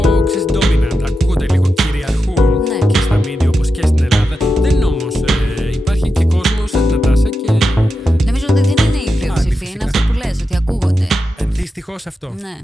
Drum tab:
HH |x-xxx-xxx-xxx-ox|x-xxx-xxx-xxx-ox|x-xxx-xxx-xxx-ox|x-xxx-xxxxxxxxox|
CP |----x-------x---|----x-------x---|----x-------x---|----x-------x---|
SD |----o-------o---|----o-------o---|----o-------o---|----o-------o---|
BD |o---o---o---o---|o---o---o---o---|o---o---o---o---|o---o---o---o---|

HH |x-xxx-xxx-xxx-xx|
CP |----x-------x---|
SD |----o-------o---|
BD |o---o---o---o---|